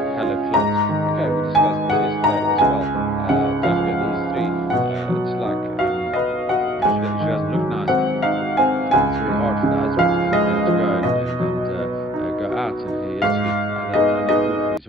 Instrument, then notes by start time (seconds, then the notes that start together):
upright piano
Already playing: C#3 G#3 C#4 F4 G#4 C#5 D#5 F5
0.22 F4
0.54 G#2 A#5
0.89 D#3
1.24 B3
1.55 D#4 G#5
1.90 G#4 F#5
2.24 D#4 A#5
2.58 C#2 G#5
2.95 G#2
3.29 C#3 F#5
3.63 F3 F5
4.01 G#3
4.36 F3
4.70 B2 F#5
5.09 F#3
5.45 D#4
5.79 F#4 F5
6.13 B4 D#5
6.49 F#4 F#5
6.82 G#2 G#5
7.20 D#3
7.54 F#3
7.88 C4 F#5
8.22 D#4 F5
8.57 C4 G#5
8.91 C#2 G#5
9.28 G#2
9.63 C#3
9.97 F3 F5
10.32 G#3 D#5
10.67 F3
11.03 B2 D#5
11.40 F#3
11.77 B3
12.14 D#4
12.50 F#4
12.87 D#4
13.22 G#2 F5
13.94 G#3 B3 D#4 D#5
14.29 G#3 B3 D#4 D#5